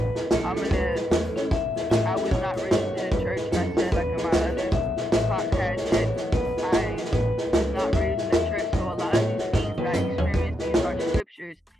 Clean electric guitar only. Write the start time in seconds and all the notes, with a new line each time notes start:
Already playing: B4
0.33 A4
0.73 B4
1.36 C#5
1.51 E5
1.90 E5
2.31 C#5
2.71 C#5
3.12 B4
3.52 A4
3.93 B4
4.57 C#5
4.72 E5
5.12 E5
5.52 C#5
5.92 C#5
6.33 B4
6.73 G#4
7.12 B4
7.76 C#5
7.94 E5
8.33 E5
8.74 D#5
9.14 C#5
9.54 D#5
9.79 B4
9.95 D#5
10.18 C#5
10.35 B4
10.61 B4
10.75 C#5
10.99 B4